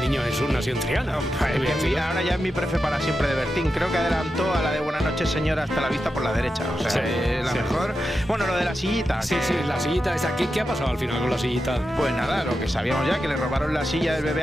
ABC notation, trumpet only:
X:1
M:4/4
L:1/8
Q:"Swing" 1/4=133
K:Am
V:1 name="Trumpet"
d2 z4 A c | B2 z2 d e d B | A3 B c d e2 | z8 |
z8 | z8 | z8 | z8 |]